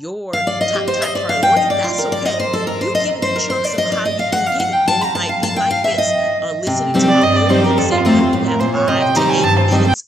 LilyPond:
<<
  \new Staff \with { instrumentName = "Fiddle" } { \time 4/4 \key c \dorian \tempo 4 = 218 r1 | r1 | r1 | r1 |
r1 | r1 | r4. d''8 ees''8 d''8 c''8 bes'8 | a'8 f'8 r4. bes'8 c''8 des''8 |
ees''8 g''8 bes''8 aes''8 a''8 c''8 ees''8 g''8 | }
  \new Staff \with { instrumentName = "Steel-string acoustic guitar" } { \time 4/4 \key c \dorian << { r4 f''8 d''8 ees''8 g'8 c''8 ees''8 | d''8 f''8 g''8 ees''8 d''8 f'8 bes'8 d''8 | ees''8 c''8 a'8 bes'8 c''8 ees''8 r8 c''8 | bes'8 c''8 d''8 ees''8 d''8 ees''8 f''8 fis''8 |
f''8 fis''8 g''8 a''8 bes''8 a''8 f''8 a''8 | g''8 f''8 e''8 ees''4. r4 | r4 <ees g c' g'>8 <c' g'>8 r4 <ees g c' g'>8 <c' g'>8 | r4 <f a c' f'>8 <c' f'>8 r2 |
r4 <ees g c' g'>4 r4 <ees g c' g'>8 <c' g'>8 | } \\ { r1 | r1 | r1 | r1 |
r1 | r1 | c2 g,2 | f,2 a,4 bes,4 |
c2 g,2 | } >> }
>>